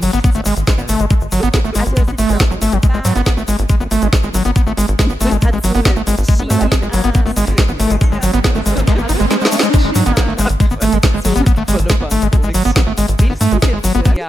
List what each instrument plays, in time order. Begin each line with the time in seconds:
0.02 analog synth bass G#1, acid bass F#3, open hi-hat, shaker
0.13 analog synth bass G#1, acid bass B3, closed hi-hat, shaker
0.24 acid bass B3, kick, closed hi-hat, shaker
0.35 analog synth bass G#1, acid bass A3, shaker
0.45 analog synth bass G#1, acid bass G#3, open hi-hat, shaker
0.57 analog synth bass G#1, closed hi-hat, shaker
0.67 acid bass G#3, kick, snare, closed hi-hat, shaker
0.78 analog synth bass G#1, acid bass B3, shaker
0.89 analog synth bass G#1, acid bass A3, open hi-hat, shaker
0.99 analog synth bass G#1, acid bass G#3, closed hi-hat, shaker
1.10 acid bass G#3, kick, closed hi-hat, shaker
1.21 analog synth bass G#1, shaker
1.32 analog synth bass G#1, acid bass F#3, open hi-hat, shaker
1.43 analog synth bass G#1, acid bass B3, closed hi-hat, shaker
1.54 acid bass B3, kick, snare, closed hi-hat, shaker
1.64 analog synth bass G#1, acid bass A3, shaker
1.75 analog synth bass G#1, acid bass G#3, open hi-hat, shaker
1.86 analog synth bass G#1, closed hi-hat, shaker
1.96 acid bass G#3, kick, closed hi-hat, shaker
2.07 analog synth bass A1, acid bass B3, shaker
2.18 analog synth bass G#1, acid bass A3, open hi-hat, shaker
2.29 analog synth bass G#1, acid bass G#3, open hi-hat, shaker
2.39 acid bass A3, kick, snare, closed hi-hat, shaker
2.51 analog synth bass G#1, acid bass F#3, shaker
2.62 analog synth bass G#1, acid bass A3, open hi-hat, shaker
2.72 analog synth bass G#1, acid bass F#3, closed hi-hat, shaker
2.83 acid bass G#3, kick, closed hi-hat, shaker
2.94 analog synth bass G#1, acid bass G#3, shaker
3.05 analog synth bass G#2, acid bass F#3, open hi-hat, shaker
3.16 analog synth bass G#1, acid bass B3, closed hi-hat, shaker
3.26 acid bass B3, kick, snare, closed hi-hat, shaker
3.37 analog synth bass G#1, acid bass A3, shaker
3.48 analog synth bass G#1, acid bass G#3, open hi-hat, shaker
3.59 analog synth bass G#1, closed hi-hat, shaker
3.69 acid bass G#3, kick, closed hi-hat, shaker
3.80 analog synth bass G#1, acid bass B3, shaker
3.91 analog synth bass G#1, acid bass A3, open hi-hat, shaker
4.01 analog synth bass G#1, acid bass G#3, closed hi-hat, shaker
4.13 acid bass G#3, kick, snare, closed hi-hat, shaker
4.23 analog synth bass G#1, acid bass G#3, shaker
4.34 analog synth bass G#1, acid bass F#3, open hi-hat, shaker
4.45 analog synth bass G#1, acid bass B3, closed hi-hat, shaker
4.56 acid bass B3, kick, closed hi-hat, shaker
4.67 analog synth bass G#1, acid bass A3, shaker
4.77 analog synth bass G#1, acid bass G#3, open hi-hat, shaker
4.88 analog synth bass G#1, closed hi-hat, shaker
4.99 acid bass G#3, kick, snare, closed hi-hat, shaker
5.09 analog synth bass G#1, acid bass B3, shaker
5.21 analog synth bass G#1, acid bass A3, open hi-hat, shaker
5.31 analog synth bass G#1, acid bass G#3, closed hi-hat, shaker
5.42 acid bass G#3, kick, closed hi-hat, shaker
5.53 analog synth bass A1, acid bass G#3, shaker
5.64 analog synth bass G#1, acid bass F#3, open hi-hat, shaker
5.74 analog synth bass G#1, acid bass B3, open hi-hat, shaker
5.85 acid bass B3, kick, snare, closed hi-hat, shaker
5.96 analog synth bass G#1, acid bass A3, shaker
6.07 analog synth bass G#1, acid bass G#3, open hi-hat, shaker
6.18 analog synth bass G#1, closed hi-hat, shaker
6.28 acid bass G#3, kick, closed hi-hat, riser, shaker
6.39 analog synth bass G#1, acid bass B3, shaker
6.50 analog synth bass G#2, acid bass A3, open hi-hat, shaker
6.60 analog synth bass G#1, acid bass G#3, closed hi-hat, shaker
6.72 acid bass G#3, kick, snare, closed hi-hat, shaker
6.82 analog synth bass G#1, acid bass G#3, shaker
6.93 analog synth bass G#1, acid bass F#3, open hi-hat, shaker
7.04 analog synth bass G#1, acid bass B3, closed hi-hat, shaker
7.14 acid bass B3, kick, closed hi-hat, shaker
7.26 analog synth bass G#1, acid bass A3, shaker
7.36 analog synth bass G#1, acid bass G#3, open hi-hat, shaker
7.47 analog synth bass G#1, closed hi-hat, shaker
7.58 acid bass G#3, kick, snare, closed hi-hat, shaker
7.68 analog synth bass G#1, acid bass B3, shaker
7.80 analog synth bass G#1, acid bass A3, open hi-hat, shaker
7.90 analog synth bass G#1, acid bass G#3, closed hi-hat, shaker
8.01 acid bass G#3, kick, closed hi-hat, shaker
8.12 analog synth bass G#1, acid bass G#3, shaker
8.22 analog synth bass G#1, acid bass F#3, open hi-hat, shaker
8.33 analog synth bass G#1, acid bass B3, closed hi-hat, shaker
8.44 acid bass B3, kick, snare, closed hi-hat, shaker
8.55 analog synth bass G#1, acid bass A3, shaker
8.66 analog synth bass G#1, acid bass G#3, open hi-hat, shaker
8.77 analog synth bass G#1, closed hi-hat, shaker
8.87 acid bass G#3, kick, snare, closed hi-hat, shaker
8.98 analog synth bass A1, acid bass B3, shaker
9.09 analog synth bass G#1, acid bass D#4, open hi-hat, shaker
9.20 analog synth bass G#1, acid bass G#3, open hi-hat, shaker
9.30 acid bass G#3, snare, closed hi-hat, shaker
9.41 acid bass G#3, shaker
9.45 snare
9.52 acid bass G#3, open hi-hat, shaker
9.59 acid bass G#3, snare, closed hi-hat, shaker
9.74 acid bass G#3, kick, closed hi-hat, shaker
9.85 analog synth bass G#1, acid bass G#3
9.95 analog synth bass G#2, acid bass F#3, open hi-hat, shaker
10.06 analog synth bass G#1, acid bass B3, closed hi-hat, shaker
10.17 acid bass B3, kick, snare, closed hi-hat, shaker
10.28 analog synth bass G#1, acid bass A3
10.38 analog synth bass G#1, acid bass G#3, open hi-hat, shaker
10.49 analog synth bass G#1, closed hi-hat, shaker
10.60 acid bass G#3, kick, closed hi-hat, shaker
10.70 analog synth bass G#1, acid bass B3, shaker
10.81 analog synth bass G#1, acid bass A3, open hi-hat, shaker
10.92 analog synth bass G#1, acid bass G#3, closed hi-hat, shaker
11.03 acid bass G#3, kick, snare, closed hi-hat, shaker
11.14 analog synth bass G#1, acid bass G#3
11.25 analog synth bass G#1, acid bass F#3, open hi-hat, shaker
11.36 analog synth bass G#1, acid bass B3, closed hi-hat, shaker
11.46 acid bass B3, kick, closed hi-hat, shaker
11.57 analog synth bass G#1, acid bass A3
11.68 analog synth bass G#1, acid bass G#3, open hi-hat, shaker
11.79 analog synth bass G#1, closed hi-hat, shaker
11.89 acid bass G#3, kick, snare, closed hi-hat, shaker
12.00 analog synth bass G#1, acid bass B3
12.11 analog synth bass G#1, acid bass A3, open hi-hat, shaker
12.22 analog synth bass G#1, acid bass G#3, closed hi-hat, shaker
12.33 acid bass G#3, kick, closed hi-hat, shaker
12.43 analog synth bass A1, acid bass G#3, shaker
12.54 analog synth bass G#1, acid bass F#3, open hi-hat, shaker
12.65 analog synth bass G#1, acid bass B3, closed hi-hat, shaker
12.76 acid bass B3, kick, snare, closed hi-hat, shaker
12.87 analog synth bass G#1, acid bass A3
12.97 analog synth bass G#1, acid bass G#3, open hi-hat, shaker
13.08 analog synth bass G#1, closed hi-hat, shaker
13.19 acid bass G#3, kick, closed hi-hat, shaker
13.30 analog synth bass G#1, acid bass B3
13.41 analog synth bass G#2, acid bass A3, open hi-hat, shaker
13.51 analog synth bass G#1, acid bass G#3, closed hi-hat, shaker
13.62 acid bass G#3, kick, snare, closed hi-hat, shaker
13.73 analog synth bass G#1, acid bass G#3
13.84 analog synth bass G#1, acid bass F#3, open hi-hat, shaker
13.94 analog synth bass G#1, acid bass B3, closed hi-hat, shaker
14.05 acid bass B3, kick, closed hi-hat, shaker